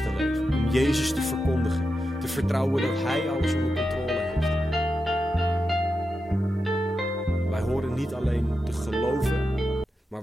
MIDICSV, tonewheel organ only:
0, 0, Header, 1, 2, 480
1, 0, Start_track
1, 0, Tempo, 646552
1, 2527, Time_signature, 12, 3, 24, 8
1, 7304, End_track
2, 0, Start_track
2, 0, Title_t, "Tonewheel organ"
2, 0, Program_c, 0, 16
2, 0, Note_on_c, 0, 52, 56
2, 0, Note_on_c, 0, 60, 53
2, 0, Note_on_c, 0, 70, 59
2, 0, Note_on_c, 0, 74, 57
2, 2493, Note_off_c, 0, 74, 0
2, 2494, Note_off_c, 0, 52, 0
2, 2494, Note_off_c, 0, 60, 0
2, 2495, Note_off_c, 0, 70, 0
2, 2514, Note_on_c, 0, 63, 55
2, 2514, Note_on_c, 0, 65, 55
2, 2516, Note_on_c, 0, 55, 56
2, 2520, Note_on_c, 0, 69, 59
2, 5372, Note_off_c, 0, 65, 0
2, 5373, Note_off_c, 0, 55, 0
2, 5373, Note_off_c, 0, 63, 0
2, 5376, Note_off_c, 0, 69, 0
2, 5402, Note_on_c, 0, 55, 56
2, 5405, Note_on_c, 0, 57, 61
2, 5405, Note_on_c, 0, 63, 54
2, 5405, Note_on_c, 0, 65, 56
2, 7304, Note_off_c, 0, 55, 0
2, 7304, Note_off_c, 0, 57, 0
2, 7304, Note_off_c, 0, 63, 0
2, 7304, Note_off_c, 0, 65, 0
2, 7304, End_track
0, 0, End_of_file